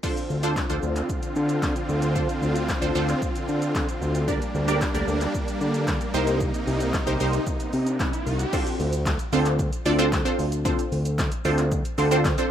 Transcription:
0.03 D3 C4 D4 F4 A4 C5, kick, crash, shaker
0.17 closed hi-hat, shaker
0.30 D2, shaker
0.43 D4 F4 A4 C5, closed hi-hat, shaker
0.56 kick, snare, clap, shaker
0.70 D2 D4 F4 A4 C5, closed hi-hat, shaker
0.83 D2, shaker
0.96 clap, closed hi-hat, shaker
1.09 kick, shaker
1.23 closed hi-hat, shaker
1.36 D3, shaker
1.49 closed hi-hat, shaker
1.63 kick, snare, clap, shaker
1.76 closed hi-hat, shaker
1.89 D2, shaker
2.02 closed hi-hat, shaker
2.16 D4 F4 A4 C5, kick, shaker
2.29 closed hi-hat, shaker
2.42 D2, shaker
2.56 closed hi-hat, shaker
2.69 kick, snare, clap, shaker
2.82 D2 D4 F4 A4 C5, closed hi-hat, shaker
2.95 D2 D4 F4 A4 C5, shaker
3.09 clap, closed hi-hat, shaker
3.22 kick, shaker
3.36 closed hi-hat, shaker
3.48 D3, shaker
3.62 closed hi-hat, shaker
3.75 kick, snare, clap, shaker
3.89 closed hi-hat, shaker
4.02 D2, shaker
4.15 closed hi-hat, shaker
4.28 G3 A#3 D4 G4 A#4 D5, kick, shaker
4.42 closed hi-hat, shaker
4.55 D2, shaker
4.68 D4 G4 A#4 D5, closed hi-hat, shaker
4.81 kick, snare, clap, shaker
4.94 D2 D4 G4 A#4 D5, closed hi-hat, shaker
5.08 D2, shaker
5.21 clap, closed hi-hat, shaker
5.35 kick, shaker
5.48 closed hi-hat, shaker
5.61 D3, shaker
5.74 closed hi-hat, shaker
5.87 kick, snare, clap, shaker
6.01 closed hi-hat, shaker
6.14 C2 C3 D#4 G4 A#4 C5, shaker
6.27 closed hi-hat, shaker
6.41 kick, riser, shaker
6.54 closed hi-hat, shaker
6.67 C2, open hi-hat, shaker
6.80 closed hi-hat, shaker
6.94 kick, snare, clap, shaker
7.07 C2 D#4 G4 A#4 C5, closed hi-hat, shaker
7.20 C2 D#4 G4 A#4 C5, open hi-hat, shaker
7.33 closed hi-hat, shaker
7.47 kick, shaker
7.60 closed hi-hat, shaker
7.73 C3, open hi-hat, shaker
7.87 closed hi-hat, shaker
8.00 kick, snare, clap, shaker
8.13 closed hi-hat, shaker
8.26 C2, open hi-hat, shaker
8.39 closed hi-hat, shaker
8.53 C4 D4 F4 A4 C5, kick, crash, shaker
8.67 closed hi-hat, shaker
8.80 D2, open hi-hat, shaker
8.93 closed hi-hat, shaker
9.06 kick, snare, clap, shaker
9.19 closed hi-hat, shaker
9.33 D2 C4 D4 F4 A4 C5, open hi-hat, shaker
9.46 clap, closed hi-hat, shaker
9.59 kick, shaker
9.73 closed hi-hat, shaker
9.85 D2 C4 D4 F4 A4 D5, open hi-hat, shaker
9.99 C4 D4 F4 A4 C5, closed hi-hat, shaker
10.12 kick, snare, clap, shaker
10.25 C4 D4 F4 A4 C5, closed hi-hat, shaker
10.39 D2, open hi-hat, shaker
10.52 closed hi-hat, shaker
10.65 C4 D4 F4 A4 C5, kick, shaker
10.79 closed hi-hat, shaker
10.92 D2, open hi-hat, shaker
11.05 closed hi-hat, shaker
11.18 kick, snare, clap, shaker
11.32 closed hi-hat, shaker
11.45 D2 C4 D4 F4 A4 C5, open hi-hat, shaker
11.58 clap, closed hi-hat, shaker
11.72 kick, shaker
11.85 closed hi-hat, shaker
11.98 D2 C4 D4 F4 A4 C5, open hi-hat, shaker
12.11 C4 D4 F4 A4 C5, closed hi-hat, shaker
12.25 kick, snare, clap, shaker
12.38 C4 D4 F4 A4 C5, closed hi-hat, shaker

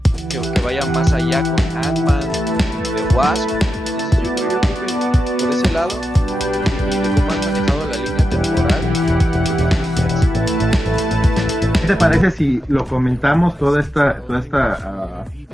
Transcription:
0.05 E3 E4 G4 F#5, kick, closed hi-hat
0.18 closed hi-hat
0.31 closed hi-hat
0.43 closed hi-hat
0.56 kick, snare, closed hi-hat
0.69 closed hi-hat
0.81 closed hi-hat
0.94 closed hi-hat
1.07 kick, closed hi-hat
1.20 closed hi-hat
1.32 closed hi-hat
1.45 closed hi-hat
1.58 kick, snare, closed hi-hat
1.70 closed hi-hat
1.83 closed hi-hat
1.96 closed hi-hat
2.09 A3 B4 A5, kick, closed hi-hat
2.21 closed hi-hat
2.34 closed hi-hat
2.47 closed hi-hat
2.59 kick, snare, closed hi-hat
2.72 closed hi-hat
2.85 closed hi-hat
2.97 closed hi-hat
3.10 kick, closed hi-hat
3.23 snare, closed hi-hat
3.36 closed hi-hat
3.48 closed hi-hat
3.61 kick, snare, closed hi-hat
3.74 closed hi-hat
3.86 closed hi-hat
3.99 closed hi-hat
4.12 B3 F#4 D5, kick, closed hi-hat
4.25 closed hi-hat
4.37 closed hi-hat
4.50 closed hi-hat
4.63 kick, snare, closed hi-hat
4.76 closed hi-hat
4.88 closed hi-hat
5.01 closed hi-hat
5.14 kick, closed hi-hat
5.27 closed hi-hat
5.39 closed hi-hat
5.52 closed hi-hat
5.64 kick, snare, closed hi-hat
5.77 closed hi-hat
5.90 closed hi-hat
6.03 closed hi-hat
6.15 G3 D4 B4 G5, kick, closed hi-hat
6.28 closed hi-hat
6.41 closed hi-hat
6.53 closed hi-hat
6.66 kick, snare, closed hi-hat
6.79 kick, closed hi-hat
6.92 closed hi-hat
7.04 closed hi-hat
7.17 kick, closed hi-hat
7.30 snare, closed hi-hat
7.42 closed hi-hat
7.55 closed hi-hat
7.68 kick, snare, closed hi-hat
7.81 closed hi-hat
7.93 closed hi-hat
8.06 closed hi-hat
8.19 E3 E4 G4 F#5, kick, closed hi-hat
8.31 E1, closed hi-hat
8.44 closed hi-hat
8.57 E1, closed hi-hat
8.70 kick, snare, closed hi-hat
8.82 B1, closed hi-hat
8.95 closed hi-hat
9.08 E1, closed hi-hat
9.20 kick, closed hi-hat
9.33 E1, closed hi-hat
9.46 closed hi-hat
9.58 E1, closed hi-hat
9.71 kick, snare, closed hi-hat
9.84 closed hi-hat
9.97 E1, closed hi-hat
10.09 E1, closed hi-hat
10.22 A3 B4 A5, kick, closed hi-hat
10.35 A1, closed hi-hat
10.47 closed hi-hat
10.60 A1, closed hi-hat
10.73 kick, snare, closed hi-hat
10.86 A1, closed hi-hat
10.98 closed hi-hat
11.11 A1, closed hi-hat
11.24 kick, closed hi-hat
11.36 A1, snare, closed hi-hat
11.49 closed hi-hat
11.62 A1, closed hi-hat
11.75 kick, snare, closed hi-hat
11.87 closed hi-hat
12.00 A1, closed hi-hat
12.13 A1, closed hi-hat

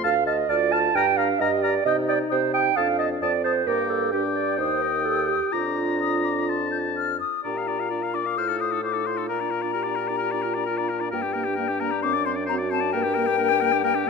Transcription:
Already playing: A3
0.04 D2 F5 A5 F6
0.26 D#5 A5 F6
0.49 D2 F4 D5 A5 F6
0.71 A5 F6
0.95 G2 D4 G5 A#5 F6
1.17 F5 A#5 F6
1.40 G2 G4 D#5 A#5 F6
1.62 D5 A#5 F6
1.85 C3 D#4 D#5 G5 D#6
2.08 D5 G5 D#6
2.30 C3 C5 G5 D#6
2.54 G5 D#6
2.76 F2 D4 F5 A5 D#6
2.99 D#5 A5 D#6
3.22 F2 C4 D5 A5 D#6
3.44 C5 A5 D#6
3.67 G2 A#3 A#4 G5 D6
3.89 A4
4.11 D4 G4 G5 D6
4.35 D5
4.56 D#2 D#4 C5 G5 D#6
4.82 A#4
5.04 G4 A4
5.29 G4
5.52 F2 D4 F4 A#5 D6
6.01 D#6
6.25 D6
6.49 A5 C6
6.72 G6
6.97 F6
7.20 D#6
7.44 A#2 D4 G4 D5 A#5
7.56 F4 F5
7.67 D4 D5
7.79 F4 F5
7.90 D4 F4 D5
8.02 F4 F5
8.14 D4 D5 D6
8.25 F4 F5
8.37 A2 F4 C5 F6
8.48 D#4 A4
8.60 F4 C5 D#6
8.71 D#4 A4
8.83 F4 C5 D6
8.93 D#4 A4
9.06 F4 C5 C6
9.17 D#4 A4
9.28 A#2 F4 A#4 A#5
9.40 D4 D5
9.51 F4 A#4
9.62 D4 D5
9.73 F4 G4 A#4
9.83 D4 D5
9.96 F4 A#4
10.08 D4 D5
10.18 F4 A#4
10.31 D4 D5
10.42 F4 A#4
10.54 D4 D5
10.66 F4 A#4
10.78 D4 D5
10.89 F4 A#4
11.00 D4 D5
11.11 G2 A#3 G4 A#4 G5
11.22 D4 G4
11.33 A#3 A#4
11.44 D4 G4
11.56 A#3 D4 A#4
11.68 D4 G4
11.80 A#3 A#4 A#5
11.91 D4 G4
12.02 F#2 C4 C5 D6
12.14 D4 D5
12.26 C4 C5 C6
12.36 D4 D5
12.46 C4 F#4 C5 A#5
12.58 D4 D5
12.70 C4 C5 A5
12.81 D4 D5
12.93 G2 A#3 A#4 G5
13.03 D4 G4
13.14 A#3 A#4
13.27 D4 G4
13.38 A#3 A#4
13.49 D4 G4
13.60 A#3 A#4
13.72 D4 G4
13.83 A#3 A#4
13.95 D4 G4

